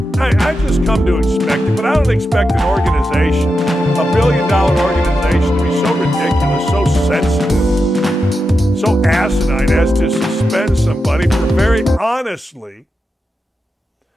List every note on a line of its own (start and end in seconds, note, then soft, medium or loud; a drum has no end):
0.00 0.64 F3 medium
0.00 0.64 B3 medium
0.00 0.65 D4 medium
0.00 0.65 G4 medium
0.14 0.21 G2 soft
0.14 kick medium
0.14 closed hi-hat medium
0.32 0.39 G2 medium
0.32 kick medium
0.32 closed hi-hat soft
0.40 snare loud
0.40 clap medium
0.40 closed hi-hat medium
0.58 0.66 G1 medium
0.68 0.82 F1 loud
0.68 0.96 F3 medium
0.68 0.95 B3 medium
0.68 0.96 D4 medium
0.68 0.96 F4 medium
0.68 closed hi-hat medium
0.86 0.93 E1 medium
0.86 closed hi-hat medium
0.95 1.31 A1 loud
0.95 3.09 G3 medium
0.95 1.04 B3 medium
0.95 3.10 E4 medium
0.95 3.11 A4 medium
0.95 kick loud
0.95 closed hi-hat medium
1.02 3.13 C4 medium
1.23 closed hi-hat medium
1.40 snare medium
1.40 closed hi-hat soft
1.50 1.57 A2 medium
1.50 snare loud
1.50 clap loud
1.50 closed hi-hat medium
1.67 1.75 A2 medium
1.77 closed hi-hat medium
1.95 2.02 A1 medium
1.95 kick medium
1.95 closed hi-hat soft
2.04 2.18 A2 loud
2.04 closed hi-hat medium
2.32 2.39 A2 soft
2.32 2.49 F5 medium
2.32 kick medium
2.32 closed hi-hat medium
2.50 2.57 A2 loud
2.50 2.59 G5 medium
2.50 kick medium
2.50 closed hi-hat medium
2.59 2.73 A1 medium
2.59 2.85 A5 medium
2.59 snare loud
2.59 clap medium
2.59 closed hi-hat medium
2.77 kick medium
2.86 3.00 A1 medium
2.86 3.12 C6 medium
2.86 kick medium
2.86 closed hi-hat medium
3.04 closed hi-hat medium
3.13 3.49 D2 loud
3.13 5.28 F3 medium
3.13 5.28 C4 medium
3.13 5.29 D4 medium
3.13 7.46 F4 medium
3.13 5.29 A4 medium
3.13 7.46 C5 medium
3.13 7.46 D5 medium
3.13 5.29 A5 medium
3.13 kick medium
3.13 closed hi-hat medium
3.41 closed hi-hat medium
3.58 snare medium
3.58 closed hi-hat soft
3.68 3.75 D3 medium
3.68 snare loud
3.68 clap loud
3.68 closed hi-hat medium
3.86 3.93 D3 loud
3.95 closed hi-hat medium
4.13 4.21 A2 medium
4.13 kick medium
4.13 closed hi-hat soft
4.22 4.37 D3 loud
4.22 closed hi-hat medium
4.50 4.57 D3 soft
4.50 kick medium
4.50 closed hi-hat medium
4.68 4.75 D3 loud
4.68 kick medium
4.68 closed hi-hat soft
4.77 snare loud
4.77 clap medium
4.77 closed hi-hat medium
4.95 5.03 D2 medium
5.05 5.19 G1 loud
5.05 closed hi-hat medium
5.22 5.30 A1 loud
5.22 closed hi-hat medium
5.32 5.67 D2 loud
5.32 6.92 F3 medium
5.32 6.92 C4 medium
5.32 6.93 D4 medium
5.32 6.93 A4 medium
5.32 7.48 B5 medium
5.32 kick loud
5.32 closed hi-hat medium
5.59 closed hi-hat medium
5.76 closed hi-hat soft
5.85 5.94 D3 soft
5.85 snare loud
5.85 clap medium
5.85 closed hi-hat medium
6.05 6.12 D3 loud
6.13 6.39 G5 medium
6.13 open hi-hat medium
6.31 6.39 D2 medium
6.31 kick medium
6.31 closed hi-hat soft
6.40 6.56 D3 loud
6.40 6.92 F5 medium
6.40 closed hi-hat medium
6.68 6.75 D3 soft
6.68 kick loud
6.68 closed hi-hat medium
6.86 6.93 D3 medium
6.86 kick medium
6.86 closed hi-hat soft
6.95 7.10 D2 medium
6.95 7.50 F3 medium
6.95 7.50 C4 medium
6.95 7.50 D4 soft
6.95 7.50 A4 medium
6.95 7.46 D5 medium
6.95 snare medium
6.95 closed hi-hat medium
7.13 snare medium
7.23 7.37 D2 medium
7.23 snare medium
7.23 closed hi-hat medium
7.40 snare medium
7.40 closed hi-hat medium
7.49 7.85 G1 loud
7.49 8.83 G3 medium
7.49 8.84 B3 medium
7.49 8.84 D4 medium
7.49 8.84 F4 medium
7.49 7.59 A#4 medium
7.49 kick loud
7.49 closed hi-hat medium
7.49 crash loud
7.49 tambourine medium
7.59 8.86 B4 medium
7.77 closed hi-hat medium
7.95 snare medium
7.95 closed hi-hat medium
8.04 8.12 G2 soft
8.04 snare loud
8.04 clap medium
8.04 closed hi-hat medium
8.04 tambourine medium
8.23 8.30 G2 medium
8.32 closed hi-hat medium
8.32 tambourine medium
8.49 8.57 F2 medium
8.49 kick medium
8.49 closed hi-hat soft
8.58 8.73 G2 loud
8.58 closed hi-hat medium
8.58 tambourine medium
8.86 8.93 G2 soft
8.86 9.68 G3 medium
8.86 9.68 B3 medium
8.86 9.68 D4 medium
8.86 9.69 F4 medium
8.86 9.69 B4 medium
8.86 kick medium
8.86 closed hi-hat medium
8.86 tambourine medium
9.04 9.12 G2 loud
9.04 kick loud
9.04 closed hi-hat medium
9.13 snare loud
9.13 clap loud
9.13 closed hi-hat medium
9.13 tambourine loud
9.31 9.39 G1 medium
9.41 9.55 F1 loud
9.41 closed hi-hat medium
9.41 tambourine medium
9.59 9.66 E1 loud
9.59 closed hi-hat medium
9.68 10.03 A1 loud
9.68 11.28 A3 medium
9.68 11.28 C4 medium
9.68 11.29 E4 medium
9.68 11.29 G4 medium
9.68 9.77 B4 medium
9.68 kick loud
9.68 closed hi-hat medium
9.68 tambourine medium
9.76 11.32 C5 medium
9.96 closed hi-hat medium
10.13 snare medium
10.13 closed hi-hat medium
10.22 10.30 A2 soft
10.22 snare loud
10.22 clap medium
10.22 closed hi-hat medium
10.22 tambourine loud
10.40 10.48 A2 loud
10.50 closed hi-hat medium
10.50 tambourine medium
10.68 10.75 A1 medium
10.68 kick loud
10.68 closed hi-hat soft
10.77 10.91 A2 loud
10.77 closed hi-hat medium
10.77 tambourine medium
11.05 11.12 A2 soft
11.05 kick medium
11.05 closed hi-hat medium
11.05 tambourine medium
11.22 11.30 A2 loud
11.22 kick loud
11.22 closed hi-hat soft
11.32 11.46 A1 medium
11.32 11.84 A3 medium
11.32 11.85 C4 soft
11.32 11.86 E4 soft
11.32 11.87 G4 medium
11.32 11.87 C5 medium
11.32 snare loud
11.32 clap medium
11.32 closed hi-hat medium
11.32 tambourine loud
11.50 kick loud
11.59 11.73 A1 loud
11.59 kick loud
11.59 closed hi-hat medium
11.59 tambourine medium
11.77 closed hi-hat medium
11.86 11.98 D2 loud
11.86 11.98 A3 medium
11.86 11.98 C4 medium
11.86 11.98 D4 medium
11.86 11.95 E4 medium
11.86 11.98 C5 medium
11.86 kick loud
11.86 closed hi-hat medium
11.86 tambourine medium
11.94 11.98 F4 medium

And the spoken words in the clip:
I, I just come to expect it, but I don't expect an organization, a billion dollar organization, to be so ridiculous, so sensitive, so asinine as to suspend somebody for very honestly